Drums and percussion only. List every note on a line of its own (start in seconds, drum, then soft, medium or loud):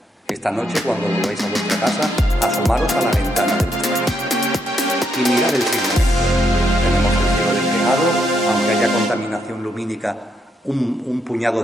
0.29 kick loud
0.76 kick loud
0.76 clap loud
1.24 kick loud
1.24 snare medium
1.39 snare medium
1.55 snare medium
1.71 snare medium
1.71 clap loud
1.87 snare medium
2.02 snare loud
2.18 kick loud
2.18 snare soft
2.18 closed hi-hat medium
2.18 cabasa soft
2.30 closed hi-hat soft
2.30 cabasa soft
2.42 open hi-hat loud
2.42 cabasa medium
2.54 closed hi-hat medium
2.54 cabasa soft
2.65 kick loud
2.65 closed hi-hat medium
2.65 cabasa soft
2.77 cross-stick medium
2.77 closed hi-hat soft
2.89 snare medium
2.89 open hi-hat loud
2.89 cabasa medium
3.01 closed hi-hat soft
3.01 cabasa soft
3.13 kick loud
3.13 snare medium
3.13 closed hi-hat medium
3.13 cabasa soft
3.25 closed hi-hat soft
3.25 cabasa soft
3.36 cross-stick medium
3.36 open hi-hat loud
3.36 cabasa medium
3.48 snare medium
3.48 closed hi-hat medium
3.48 cabasa soft
3.60 kick loud
3.60 closed hi-hat medium
3.60 cabasa soft
3.72 closed hi-hat soft
3.72 cabasa soft
3.84 snare medium
3.84 open hi-hat loud
3.84 cabasa medium
3.95 closed hi-hat medium
3.95 cabasa soft
4.07 kick loud
4.07 snare medium
4.07 closed hi-hat medium
4.07 cabasa soft
4.19 closed hi-hat soft
4.19 cabasa soft
4.31 snare medium
4.31 open hi-hat loud
4.31 cabasa medium
4.43 closed hi-hat medium
4.43 cabasa soft
4.54 kick loud
4.54 snare medium
4.54 closed hi-hat medium
4.54 cabasa soft
4.66 closed hi-hat soft
4.78 snare medium
4.78 open hi-hat loud
4.78 cabasa medium
4.90 closed hi-hat medium
4.90 cabasa soft
5.02 kick loud
5.02 snare medium
5.02 closed hi-hat medium
5.02 cabasa soft
5.14 snare medium
5.14 closed hi-hat soft
5.14 cabasa soft
5.25 snare loud
5.25 open hi-hat loud
5.25 cabasa medium
5.37 snare medium
5.37 closed hi-hat medium
5.37 cabasa soft
5.49 kick loud
5.49 snare loud
5.49 closed hi-hat medium
5.49 cabasa soft
5.55 snare medium
5.61 snare medium
5.61 closed hi-hat soft
5.61 cabasa soft
5.67 snare loud
5.73 snare loud
5.73 open hi-hat loud
5.73 cabasa medium
5.78 snare loud
5.84 snare loud
5.84 closed hi-hat medium
5.84 cabasa soft
5.90 snare loud
5.96 kick loud
5.96 crash medium